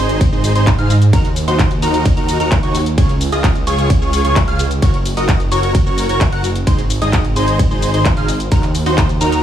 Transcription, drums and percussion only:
0.09 closed hi-hat, shaker
0.21 kick, closed hi-hat, ride, shaker
0.33 shaker
0.44 open hi-hat, shaker
0.56 closed hi-hat, shaker
0.67 kick, clap, closed hi-hat, ride, shaker
0.79 closed hi-hat, shaker
0.90 open hi-hat, shaker
1.02 closed hi-hat, shaker
1.13 kick, closed hi-hat, ride, shaker
1.25 closed hi-hat, shaker
1.36 open hi-hat, shaker
1.48 closed hi-hat, shaker
1.59 kick, clap, closed hi-hat, ride, shaker
1.71 closed hi-hat, shaker
1.82 open hi-hat, shaker
1.94 closed hi-hat, shaker
2.06 kick, closed hi-hat, ride, shaker
2.17 closed hi-hat, shaker
2.29 open hi-hat, shaker
2.40 closed hi-hat, shaker
2.52 kick, clap, closed hi-hat, ride, shaker
2.63 closed hi-hat, shaker
2.75 open hi-hat, shaker
2.86 closed hi-hat, shaker
2.98 kick, closed hi-hat, ride, shaker
3.09 closed hi-hat, shaker
3.21 open hi-hat, shaker
3.32 closed hi-hat, shaker
3.44 kick, clap, closed hi-hat, ride, shaker
3.55 closed hi-hat, shaker
3.67 open hi-hat, shaker
3.79 closed hi-hat, shaker
3.90 kick, closed hi-hat, ride, shaker
4.02 shaker
4.13 open hi-hat, shaker
4.25 closed hi-hat, shaker
4.36 kick, clap, closed hi-hat, ride, shaker
4.48 closed hi-hat, shaker
4.59 open hi-hat, shaker
4.71 closed hi-hat, shaker
4.82 kick, closed hi-hat, ride, shaker
4.94 closed hi-hat, shaker
5.05 open hi-hat, shaker
5.17 closed hi-hat, shaker
5.29 kick, clap, closed hi-hat, ride, shaker
5.40 closed hi-hat, shaker
5.52 open hi-hat, shaker
5.63 closed hi-hat, shaker
5.75 kick, closed hi-hat, ride, shaker
5.87 shaker
5.98 open hi-hat, shaker
6.09 closed hi-hat, shaker
6.21 kick, clap, closed hi-hat, ride, shaker
6.32 closed hi-hat, shaker
6.44 open hi-hat, shaker
6.56 closed hi-hat, shaker
6.67 kick, closed hi-hat, ride, shaker
6.79 closed hi-hat, shaker
6.90 open hi-hat, shaker
7.02 closed hi-hat, shaker
7.13 kick, clap, closed hi-hat, ride, shaker
7.25 closed hi-hat, shaker
7.36 open hi-hat, shaker
7.48 closed hi-hat, shaker
7.59 kick, closed hi-hat, ride, shaker
7.71 shaker
7.82 open hi-hat, shaker
7.94 closed hi-hat, shaker
8.05 kick, clap, closed hi-hat, ride, shaker
8.17 closed hi-hat, shaker
8.28 open hi-hat, shaker
8.40 closed hi-hat, shaker
8.52 kick, closed hi-hat, ride, shaker
8.63 clap, closed hi-hat, shaker
8.75 open hi-hat, shaker
8.86 open hi-hat, shaker
8.98 kick, clap, closed hi-hat, ride, shaker
9.09 closed hi-hat, shaker
9.21 open hi-hat, shaker
9.32 closed hi-hat, shaker

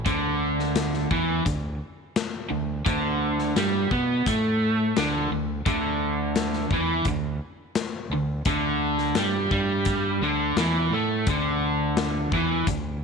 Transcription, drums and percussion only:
0.06 kick, closed hi-hat
0.59 snare
0.76 snare, closed hi-hat
0.94 snare
1.11 kick
1.46 kick, closed hi-hat
2.16 snare, closed hi-hat
2.86 kick, closed hi-hat
3.39 snare
3.56 snare, closed hi-hat
3.91 kick
4.26 kick, closed hi-hat
4.96 snare, closed hi-hat
5.66 kick, closed hi-hat
6.36 snare, closed hi-hat
6.54 snare
6.71 kick
7.05 kick, closed hi-hat
7.75 snare, closed hi-hat
8.45 kick, closed hi-hat
8.98 snare
9.15 snare, closed hi-hat
9.51 kick
9.85 kick, closed hi-hat
10.57 snare, closed hi-hat
11.27 kick, closed hi-hat
11.97 snare, closed hi-hat
12.32 kick
12.67 kick, closed hi-hat

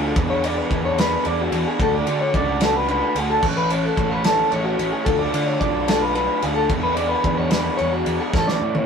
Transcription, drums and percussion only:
0.16 kick, ride
0.44 ride
0.71 kick, ride
0.98 snare, ride
1.25 ride
1.52 ride
1.80 kick, ride
2.07 ride
2.34 kick, ride
2.61 snare, ride
2.88 ride
3.16 ride
3.43 kick, crash
3.70 ride
3.97 kick, ride
4.24 snare, ride
4.52 ride
4.79 ride
5.06 kick, ride
5.34 ride
5.61 kick, ride
5.88 snare, ride
6.15 ride
6.42 ride
6.70 kick, ride
6.97 ride
7.24 kick, ride
7.51 snare, ride
7.79 ride
8.06 ride
8.34 kick, snare
8.48 snare
8.75 high tom

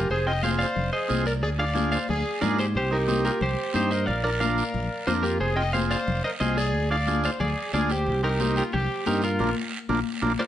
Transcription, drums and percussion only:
0.10 long guiro
0.43 high conga, short guiro
0.60 short guiro
0.76 low conga, long guiro
1.10 high conga, short guiro
1.26 short guiro
1.43 long guiro
1.75 high conga, short guiro
1.92 short guiro
2.08 low conga, long guiro
2.42 high conga, low conga, short guiro
2.59 short guiro
2.75 long guiro
3.08 high conga, short guiro
3.25 short guiro
3.41 low conga, long guiro
3.74 high conga, short guiro
3.91 short guiro
4.08 long guiro
4.40 high conga, short guiro
4.58 short guiro
4.74 low conga, long guiro
5.07 high conga, short guiro
5.24 short guiro
5.41 long guiro
5.74 high conga, short guiro
5.91 short guiro
6.07 low conga, long guiro
6.41 high conga, short guiro
6.58 short guiro
6.75 long guiro
7.07 high conga, short guiro
7.24 short guiro
7.40 low conga, long guiro
7.74 high conga, short guiro
7.90 short guiro
8.06 long guiro
8.40 high conga, short guiro
8.56 short guiro
8.72 low conga, long guiro
9.06 high conga, short guiro
9.22 short guiro
9.39 high conga, long guiro
9.89 high conga, long guiro
10.22 high conga, long guiro

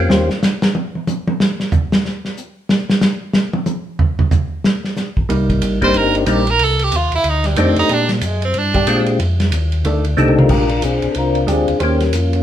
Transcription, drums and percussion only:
0.10 snare
0.30 snare
0.42 snare, hi-hat pedal
0.62 snare
0.75 high tom
0.95 high tom
1.07 hi-hat pedal, high tom
1.28 high tom
1.40 snare
1.60 snare
1.72 floor tom, hi-hat pedal
1.92 snare
2.05 snare
2.25 snare
2.37 hi-hat pedal
2.69 snare
2.90 snare
3.01 snare, hi-hat pedal
3.33 snare
3.53 high tom
3.66 hi-hat pedal, high tom
3.99 floor tom
4.19 floor tom
4.31 floor tom, hi-hat pedal
4.64 snare
4.84 snare
4.96 snare, hi-hat pedal
5.17 kick
5.30 ride
5.50 kick, ride
5.62 hi-hat pedal, ride
5.82 kick, ride
5.94 ride
6.15 ride
6.26 hi-hat pedal, ride
6.47 ride
6.59 ride
6.79 ride
6.92 hi-hat pedal, ride
7.12 ride
7.24 ride
7.44 snare, ride
7.56 hi-hat pedal, ride
7.76 ride
7.89 ride
8.09 snare, ride
8.21 hi-hat pedal, ride
8.42 ride
8.54 ride
8.74 kick, ride
8.87 hi-hat pedal, ride
9.06 ride
9.20 ride
9.40 snare, ride
9.52 hi-hat pedal, ride
9.72 ride
9.85 ride
10.04 ride
10.17 hi-hat pedal, mid tom
10.28 mid tom
10.39 mid tom
10.49 kick, crash
10.69 ride
10.82 hi-hat pedal, ride
11.02 ride
11.15 ride
11.35 ride
11.48 hi-hat pedal, ride
11.68 ride
11.80 ride
12.00 snare, ride
12.13 hi-hat pedal, ride
12.33 ride

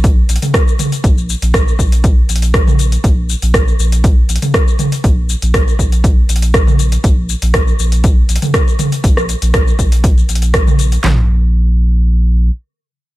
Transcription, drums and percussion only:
0.04 kick, closed hi-hat, shaker
0.29 closed hi-hat, shaker
0.36 closed hi-hat
0.42 closed hi-hat, mid tom, shaker
0.54 kick, cross-stick, closed hi-hat, shaker
0.68 shaker
0.79 closed hi-hat, mid tom, shaker
0.92 closed hi-hat, shaker
1.04 kick, closed hi-hat, shaker
1.18 shaker
1.30 shaker
1.42 closed hi-hat, shaker
1.54 kick, cross-stick, closed hi-hat, shaker
1.68 shaker
1.79 kick, shaker
1.92 closed hi-hat, shaker
2.04 kick, closed hi-hat, shaker
2.29 closed hi-hat, shaker
2.36 closed hi-hat
2.42 closed hi-hat, shaker
2.54 kick, cross-stick, closed hi-hat, shaker
2.67 mid tom, shaker
2.79 closed hi-hat, shaker
2.92 closed hi-hat, shaker
3.04 kick, closed hi-hat, shaker
3.30 shaker
3.42 closed hi-hat, shaker
3.54 kick, cross-stick, closed hi-hat, shaker
3.68 shaker
3.80 shaker
3.92 closed hi-hat, shaker
4.04 kick, closed hi-hat, shaker
4.29 closed hi-hat, shaker
4.36 closed hi-hat
4.42 closed hi-hat, mid tom, shaker
4.54 kick, cross-stick, closed hi-hat, shaker
4.68 shaker
4.79 closed hi-hat, mid tom, shaker
4.92 closed hi-hat, shaker
5.04 kick, closed hi-hat, shaker
5.30 shaker
5.42 closed hi-hat, shaker
5.54 kick, cross-stick, closed hi-hat, shaker
5.68 shaker
5.79 kick, shaker
5.92 closed hi-hat, shaker
6.04 kick, closed hi-hat, shaker
6.29 closed hi-hat, shaker
6.36 closed hi-hat
6.42 closed hi-hat, shaker
6.54 kick, cross-stick, closed hi-hat, shaker
6.67 mid tom, shaker
6.79 closed hi-hat, shaker
6.92 closed hi-hat, shaker
7.04 kick, closed hi-hat, shaker
7.29 shaker
7.42 closed hi-hat, shaker
7.54 kick, cross-stick, closed hi-hat, shaker
7.68 shaker
7.79 shaker
7.92 closed hi-hat, shaker
8.04 kick, closed hi-hat, shaker
8.29 closed hi-hat, shaker
8.36 closed hi-hat
8.42 closed hi-hat, mid tom, shaker
8.54 kick, cross-stick, closed hi-hat, shaker
8.68 shaker
8.79 closed hi-hat, mid tom, shaker
8.92 closed hi-hat, shaker
9.04 kick, closed hi-hat, shaker
9.17 cross-stick, shaker
9.29 closed hi-hat, shaker
9.42 closed hi-hat, shaker
9.54 kick, cross-stick, closed hi-hat, shaker
9.68 shaker
9.79 kick, closed hi-hat, shaker
9.92 closed hi-hat, shaker
10.04 kick, closed hi-hat, shaker
10.18 shaker
10.29 closed hi-hat, shaker
10.35 closed hi-hat
10.42 closed hi-hat, shaker
10.54 kick, cross-stick, closed hi-hat, shaker
10.67 mid tom, shaker
10.79 closed hi-hat, shaker
10.92 closed hi-hat, shaker
11.04 snare, clap, floor tom

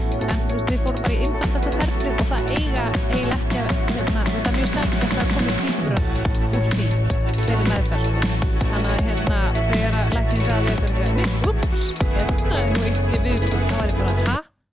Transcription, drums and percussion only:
0.12 closed hi-hat
0.21 closed hi-hat
0.31 kick, snare, closed hi-hat
0.49 closed hi-hat
0.68 kick, snare, closed hi-hat
0.87 closed hi-hat
0.97 closed hi-hat
1.06 kick, snare, closed hi-hat
1.25 closed hi-hat
1.44 kick, snare, closed hi-hat
1.63 closed hi-hat
1.72 closed hi-hat
1.81 kick, snare, closed hi-hat
2.00 closed hi-hat
2.19 kick, snare, closed hi-hat
2.38 closed hi-hat
2.48 closed hi-hat
2.57 kick, snare, closed hi-hat
2.76 closed hi-hat
2.95 kick, snare, closed hi-hat
3.14 snare, closed hi-hat
3.23 closed hi-hat
3.32 kick, snare, closed hi-hat
3.51 snare, closed hi-hat
3.70 kick, snare, closed hi-hat
3.89 snare, closed hi-hat
3.99 closed hi-hat
4.08 kick, snare, closed hi-hat
4.27 snare, closed hi-hat
4.46 kick, snare, closed hi-hat
4.55 snare
4.65 snare, closed hi-hat
4.74 snare, closed hi-hat
4.83 kick, snare, closed hi-hat
4.93 snare
5.02 snare, closed hi-hat
5.12 snare
5.21 kick, snare, closed hi-hat
5.31 snare
5.40 snare, closed hi-hat
5.50 snare, closed hi-hat
5.59 snare
5.68 snare
5.78 mid tom
5.87 mid tom
5.97 kick, closed hi-hat, crash
6.16 closed hi-hat
6.25 kick
6.35 closed hi-hat
6.53 closed hi-hat
6.72 snare, closed hi-hat
6.91 closed hi-hat
7.10 kick, closed hi-hat
7.29 closed hi-hat
7.34 closed hi-hat
7.38 closed hi-hat
7.43 closed hi-hat
7.48 closed hi-hat
7.67 snare, closed hi-hat
7.76 kick
7.85 closed hi-hat
8.04 closed hi-hat
8.23 snare, closed hi-hat
8.42 kick, closed hi-hat
8.61 kick, closed hi-hat
8.80 closed hi-hat
8.84 closed hi-hat
8.89 closed hi-hat
8.94 closed hi-hat
8.99 kick, closed hi-hat
9.17 closed hi-hat
9.27 kick
9.36 closed hi-hat
9.55 closed hi-hat
9.74 snare, closed hi-hat
9.93 closed hi-hat
10.12 kick, closed hi-hat
10.31 closed hi-hat
10.35 closed hi-hat
10.40 closed hi-hat
10.45 closed hi-hat
10.50 closed hi-hat
10.68 snare, closed hi-hat
10.78 kick
10.87 closed hi-hat
11.06 closed hi-hat
11.25 snare, closed hi-hat
11.44 kick, closed hi-hat
11.63 kick, closed hi-hat
11.82 closed hi-hat
11.86 closed hi-hat
11.91 closed hi-hat
11.96 closed hi-hat
12.00 kick, closed hi-hat
12.19 closed hi-hat
12.29 kick
12.38 closed hi-hat
12.57 closed hi-hat
12.76 snare, closed hi-hat
12.95 closed hi-hat
13.14 kick, closed hi-hat
13.33 closed hi-hat
13.37 closed hi-hat
13.42 closed hi-hat
13.47 closed hi-hat
13.51 closed hi-hat
13.70 snare, closed hi-hat
13.80 kick
13.89 closed hi-hat
14.08 closed hi-hat
14.27 snare, closed hi-hat

